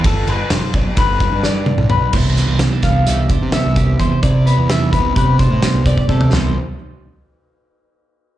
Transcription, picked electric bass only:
\new Staff \with { instrumentName = "Picked electric bass" } { \clef bass \time 9/8 \key c \major \tempo 4. = 86 g,,8 g,,16 r16 f,,16 r16 b,,16 r16 g,,8. g,4 b,,8. | c,8. c,8 r16 c,8 c,8 r16 c8 c,8. e,16 r16 | c8. e,8. c,8 c8. a,16 r16 c,8 r16 c8 | c,8 r1 | }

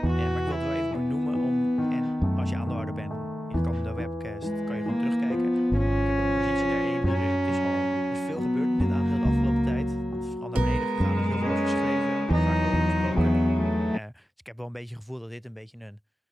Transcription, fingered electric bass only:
\new Staff \with { instrumentName = "Fingered electric bass" } { \clef bass \time 4/4 \key b \major \tempo 4 = 68 e,2 dis,8 fis,4. | e,2 eis,8 gis,,4. | fis,2 fis,8 cis,4. | b,,16 r16 fis,4. e,8 e,8 e,4 | }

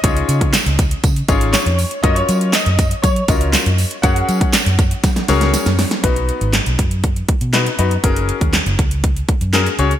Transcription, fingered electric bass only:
\new Staff \with { instrumentName = "Fingered electric bass" } { \clef bass \time 4/4 \key fis \major \tempo 4 = 120 cis,8 cis8. cis,8. cis8 gis,,8. eis,8 r16 | fis,8 fis8. fis,8. fis8 cis,8. fis,8 r16 | fis,8 fis8. fis,8. fis8 cis,8. fis,8 r16 | b,,8. gis,,8 b,,16 fis,4~ fis,16 b,8. fis,8 |
fis,,8. dis,8 fis,,16 cis,4~ cis,16 fis,8. cis,8 | }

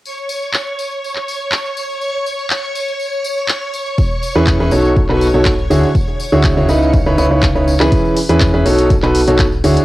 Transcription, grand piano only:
\new Staff \with { instrumentName = "Grand piano" } { \time 4/4 \key e \major \tempo 4 = 122 r1 | r1 | r8. <e cis' e' gis' b'>8 <cis' e' gis' b'>16 <b, dis' fis' a' cis''>8 r16 <b, dis' fis' a' b'>16 r16 <b, dis' fis' a' cis''>16 r8 <d e' fis' gis' cis''>16 r16 | r8. <d e' fis' gis' cis''>8 <cis e' fis' gis' cis''>16 <cis dis' e' b' dis''>8 r16 <cis dis' e' b' cis''>16 <cis dis' e' b' cis''>16 <cis dis' e' b' cis''>16 r16 <cis dis' e' b' cis''>16 r16 <e cis' e' gis' b'>16~ |
<e cis' e' gis' b'>8 r16 <e cis' e' gis' b'>8 <cis' e' gis' b'>16 <b, dis' fis' a' cis''>8 r16 <b, dis' fis' a' b'>16 r16 <b, dis' fis' a' cis''>16 r8 <d e' fis' gis' cis''>16 r16 | }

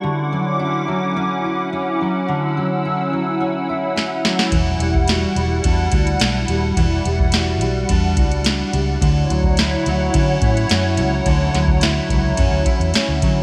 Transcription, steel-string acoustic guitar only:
\new Staff \with { instrumentName = "Steel-string acoustic guitar" } { \time 4/4 \key d \major \tempo 4 = 107 d8 fis8 e'8 fis8 cis'8 e'8 cis'8 fis8 | d8 fis8 e'8 fis8 cis'8 e'8 cis'8 fis8 | e8 g8 fis'8 g8 d'8 fis'8 d'8 g8 | e8 g8 fis'8 g8 d'8 fis'8 d'8 g8 |
d8 fis8 e'8 fis8 cis'8 e'8 cis'8 fis8 | d8 fis8 e'8 fis8 cis'8 e'8 cis'8 fis8 | }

